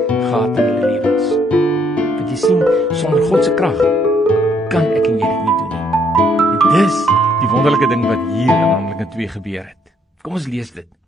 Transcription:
Already playing: B4
0.09 B2
0.35 A4
0.56 B3 D4 F4 D5
0.83 C5
1.03 B3 D4 F4 B4
1.31 A4
1.51 D3 F4
1.97 A3 D4 F4
2.43 A3 D4 F4 A4
2.61 C5
2.67 B4
2.90 E3
3.12 A4
3.34 D4 E4 G#4 B4
3.80 D4 E4 G#4 B4
4.04 G#4
4.26 A2 A4
4.36 A4
4.43 A4
4.51 A4
4.58 A4
4.67 A4
4.75 A3 C4 E4 A4
4.83 A4
4.90 A4
4.96 A4
5.03 A4
5.22 A3 C4 E4 A5
5.47 B5
5.71 E2
5.93 A5
6.15 G#3 D4 E4 B5
6.39 E6
6.61 G#3 D4 D6
6.65 E4
7.08 A2 C6
7.16 C6
7.24 C6
7.31 C6
7.38 C6
7.43 C6
7.50 C6
7.56 A3 C4 E4 C6
7.67 C6
7.74 C6
7.82 C6
8.02 A3 C4 E4
8.48 A2 E3 C4 E4 A4 E5 A5

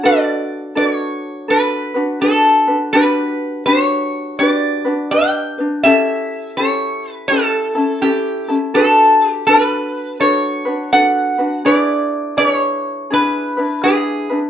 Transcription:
0.03 D4 F#4 A4 B4 D5
0.75 D4 F#4 A4 B4 D5
0.88 C#5
1.48 D4 F#4 A4 B4
1.94 D4 F#4 B4
2.21 D4 F#4 A4 B4
2.67 D4 F#4 B4
2.93 D4 F#4 G4 B4
3.66 D4 F#4 G4 B4 C#5
4.39 D4 F#4 G4 B4 D5
4.85 D4 F#4 B4
5.11 D4 G4 B4 G5
5.58 D4 B4
5.83 C#4 E4 G4 A4 E5
6.57 C#4 E4 G4 A4 C#5
7.12 B4
7.28 C#4 E4 G4 A4
7.32 A4
7.75 C#4 E4 A4
8.01 C#4 E4 G4 A4
8.48 C#4 E4 A4
8.74 D4 F#4 A4 B4
9.30 G4
9.47 D4 F#4 A4 B4
10.20 D4 F#4 A4 B4 C#5
10.65 D4 F#4 B4
10.92 D4 F#4 A4 B4 F#5
11.38 D4 F#4 B4
11.65 D4 E4 G#4 B4 D5
12.37 D4 E4 G#4 B4 D5
12.49 C#5
13.10 D4 E4 G#4 B4
13.57 D4 E4 B4
13.83 D4 E4 G#4 B4
14.30 D4 E4 B4

